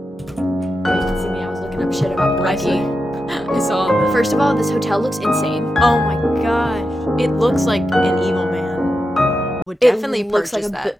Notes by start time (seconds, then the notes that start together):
Already playing: G#2 C#3 F#3 A#3 D#4
0.38 F#2
0.85 F3 A#3 C#4 G#4 F#5 F#6
1.77 F3 A#3 C#4 G#4
2.17 C#2 D#5 D#6
2.64 F3 A#3 C#4 G#4
3.48 F3 A#3 C#4 G#4 C#5 C#6
3.88 G#2 C5 C6
4.32 D#3 A#3 C4 G#4
5.25 D#3 A#3 C4 G#4 D#5 D#6
5.76 D#2 G#5 G#6
6.23 D#3 A#3 C4 G#4
7.06 D#3 A#3 C4 G#4
7.50 F#2
7.92 F3 A#3 C#4 A#4 F#5 F#6
8.77 F3 A#3 C#4 A#4
9.16 C#2 D#5 D#6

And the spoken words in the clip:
oh, you can see me. I was looking up shit about I saw, Breckie. I saw the. First of all, this hotel looks insane. oh my gosh, it looks like an evil man would It definitely looks like purchase a that.